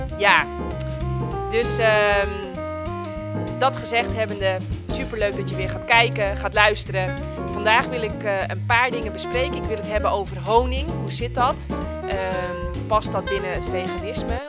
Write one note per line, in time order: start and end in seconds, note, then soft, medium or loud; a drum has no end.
0.07 0.37 D#2 medium
0.07 0.42 D#4 medium
0.07 ride medium
0.28 snare medium
0.38 0.69 D2 medium
0.38 0.73 F4 medium
0.38 hi-hat pedal medium
0.38 ride medium
0.59 0.70 F3 medium
0.59 0.70 A#3 medium
0.59 0.70 D#4 medium
0.59 0.70 G#4 medium
0.59 0.71 C5 medium
0.69 0.99 C2 medium
0.69 1.04 D#4 medium
0.69 ride medium
0.89 snare soft
0.89 ride soft
1.00 1.30 C2 medium
1.00 1.32 F4 medium
1.00 hi-hat pedal soft
1.00 ride medium
1.20 1.31 F3 medium
1.20 1.31 A#3 medium
1.20 1.32 D#4 medium
1.20 1.32 G#4 medium
1.20 1.32 A#4 medium
1.31 1.61 A#1 medium
1.31 1.61 G4 medium
1.31 ride medium
1.62 1.91 C2 medium
1.62 2.09 F3 medium
1.62 2.09 A#3 medium
1.62 2.09 D#4 soft
1.62 1.91 G#4 loud
1.62 2.10 G#4 medium
1.62 2.10 C5 medium
1.62 hi-hat pedal medium
1.62 ride medium
1.81 ride medium
1.92 2.22 D2 medium
1.92 2.46 G#4 loud
2.12 kick medium
2.23 2.41 D#2 medium
2.23 hi-hat pedal medium
2.23 ride medium
2.43 2.56 C4 medium
2.43 muted upright bass stroke soft
2.43 ride soft
2.54 2.85 F2 medium
2.54 2.88 D#4 medium
2.54 ride medium
2.85 3.15 G2 medium
2.85 3.07 F4 loud
2.85 hi-hat pedal medium
2.85 ride medium
3.04 4.71 D#4 medium
3.04 ride medium
3.15 3.46 G#2 medium
3.35 3.46 F3 medium
3.35 3.46 A#3 medium
3.35 3.47 D#4 medium
3.35 3.47 G#4 medium
3.35 3.47 C5 medium
3.47 3.77 A#2 loud
3.47 hi-hat pedal medium
3.47 ride medium
3.66 ride medium
3.78 4.08 F2 medium
3.78 ride medium
3.98 4.08 G3 medium
3.98 4.08 C4 medium
3.98 4.09 F4 medium
3.98 4.09 A#4 medium
3.98 4.09 D5 medium
4.09 4.39 G2 medium
4.09 hi-hat pedal medium
4.09 ride medium
4.29 snare medium
4.29 ride medium
4.39 4.69 G#2 medium
4.59 snare medium
4.70 5.00 F2 loud
4.70 snare medium
4.70 hi-hat pedal medium
4.89 5.00 F3 medium
4.89 5.00 A#3 medium
4.89 5.00 D#4 medium
4.89 5.01 G#4 medium
4.89 5.01 D#5 medium
4.89 kick medium
4.89 crash medium
5.01 5.31 A#1 medium
5.01 snare soft
5.20 5.38 C4 medium
5.20 kick medium
5.32 5.62 C2 medium
5.32 5.78 C3 soft
5.32 5.78 F#3 medium
5.32 5.78 F4 soft
5.32 5.79 A#4 soft
5.32 5.79 C#5 medium
5.32 hi-hat pedal medium
5.32 ride medium
5.36 5.52 C#4 medium
5.51 5.99 D#4 medium
5.51 snare soft
5.51 ride soft
5.62 5.80 G#1 medium
5.62 ride medium
5.81 muted upright bass stroke soft
5.93 6.23 C2 medium
5.93 hi-hat pedal medium
5.93 ride medium
5.97 6.30 C#4 medium
6.12 ride soft
6.24 6.55 C#2 medium
6.24 ride medium
6.29 6.46 C4 medium
6.55 6.85 A#1 medium
6.55 hi-hat pedal soft
6.55 ride medium
6.74 ride soft
6.86 7.16 C2 medium
6.86 ride medium
7.08 7.23 C#4 loud
7.17 7.47 C#2 medium
7.17 hi-hat pedal medium
7.17 ride medium
7.21 7.40 D#4 medium
7.36 7.77 C3 medium
7.36 7.77 F#3 medium
7.36 7.77 F4 medium
7.36 7.84 F4 loud
7.36 7.77 A#4 medium
7.36 7.77 C#5 medium
7.48 7.78 F2 medium
7.48 ride medium
7.78 8.09 D#2 medium
7.78 8.25 F3 medium
7.78 8.26 A#3 medium
7.78 8.26 D#4 medium
7.78 8.26 G#4 medium
7.78 8.26 C5 medium
7.78 hi-hat pedal medium
7.78 ride medium
7.83 8.15 D#4 medium
7.97 ride soft
8.09 8.40 A#2 medium
8.09 ride medium
8.13 8.31 C#4 medium
8.40 8.71 G#2 medium
8.40 hi-hat pedal medium
8.40 ride medium
8.71 9.01 F2 medium
8.71 ride medium
8.90 9.01 D#3 medium
8.90 9.01 G#3 medium
8.90 9.01 C#4 medium
8.90 9.07 C#4 medium
8.90 9.02 F#4 medium
8.90 9.02 A#4 medium
8.90 snare medium
9.02 9.32 D#2 medium
9.02 hi-hat pedal medium
9.02 ride medium
9.06 9.23 D#4 medium
9.24 9.70 F4 medium
9.33 9.63 C#2 medium
9.33 ride medium
9.50 9.92 F3 medium
9.50 9.93 A#3 medium
9.50 9.93 D#4 medium
9.50 9.93 G#4 medium
9.50 9.93 C5 medium
9.64 9.94 F2 medium
9.64 hi-hat pedal medium
9.64 ride medium
9.68 9.97 D#4 medium
9.83 snare medium
9.83 ride soft
9.95 10.25 D#2 medium
9.95 ride medium
9.99 10.09 C#4 medium
10.25 10.56 C2 medium
10.25 hi-hat pedal medium
10.25 ride medium
10.46 snare soft
10.46 ride medium
10.56 10.87 C#2 medium
10.77 snare soft
10.88 11.18 C2 medium
10.88 11.05 F3 medium
10.88 11.05 A#3 medium
10.88 11.06 D#4 medium
10.88 11.06 G#4 medium
10.88 11.06 C#5 medium
10.88 hi-hat pedal medium
10.88 ride medium
11.07 ride soft
11.20 11.50 A#1 medium
11.20 ride medium
11.38 11.49 F3 medium
11.38 11.49 A#3 medium
11.38 11.49 D#4 medium
11.38 11.49 G#4 medium
11.38 11.50 C#5 medium
11.38 snare soft
11.50 11.80 C#2 medium
11.50 hi-hat pedal medium
11.50 ride medium
11.69 11.80 F3 medium
11.69 11.81 A#3 medium
11.69 11.86 D4 medium
11.69 11.81 D#4 medium
11.69 11.81 G#4 medium
11.69 11.81 C#5 medium
11.69 snare medium
11.69 ride soft
11.81 12.11 D#2 medium
11.81 12.02 D#4 medium
11.81 ride medium
12.02 12.18 F#4 loud
12.12 12.22 F2 loud
12.12 hi-hat pedal medium
12.12 ride medium
12.16 12.32 A#4 medium
12.22 12.31 D#2 medium
12.31 12.42 C#2 medium
12.31 12.72 C5 medium
12.31 snare medium
12.31 ride soft
12.42 12.53 F#2 medium
12.42 snare soft
12.42 ride medium
12.53 12.63 D#2 medium
12.62 12.73 C#2 medium
12.62 kick medium
12.74 13.04 G#2 medium
12.74 13.04 D#3 soft
12.74 13.04 G#3 soft
12.74 13.05 C#4 medium
12.74 13.05 F#4 soft
12.74 13.05 C5 medium
12.74 snare soft
12.74 hi-hat pedal medium
12.74 ride medium
12.93 kick medium
13.04 13.15 A#2 medium
13.04 13.22 F3 medium
13.04 13.22 A#3 medium
13.04 13.22 D#4 medium
13.04 13.23 G#4 medium
13.04 13.23 C#5 medium
13.04 ride medium
13.15 13.24 F#2 medium
13.25 13.34 D#2 medium
13.25 13.41 C5 loud
13.35 13.66 D#2 loud
13.35 hi-hat pedal medium
13.35 ride medium
13.39 13.58 G#4 medium
13.55 13.71 F4 medium
13.55 kick medium
13.55 ride soft
13.65 13.96 F#2 medium
13.65 13.83 F#3 medium
13.65 13.84 C4 medium
13.65 13.84 F4 medium
13.65 13.84 A#4 medium
13.65 13.84 D#5 medium
13.65 ride medium
13.70 13.87 F#4 loud
13.86 14.02 F4 medium
13.86 snare medium
13.97 14.28 F2 medium
13.97 hi-hat pedal medium
13.97 ride medium
14.01 14.21 D#4 medium
14.16 14.28 F3 medium
14.16 14.28 A#3 medium
14.16 14.38 C4 medium
14.16 14.28 D#4 medium
14.16 14.28 G#4 medium
14.16 14.28 D#5 medium
14.16 kick soft
14.16 ride soft
14.28 14.38 D#2 medium
14.28 ride medium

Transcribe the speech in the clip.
ja, dus ehm, dat gezegd hebbende, superleuk dat je weer gaat kijken, gaat luisteren. Vandaag wil ik eh, een paar dingen bespreken. Ik wil het hebben over honing. Hoe zit dat? Ehm, past dat binnen het veganisme?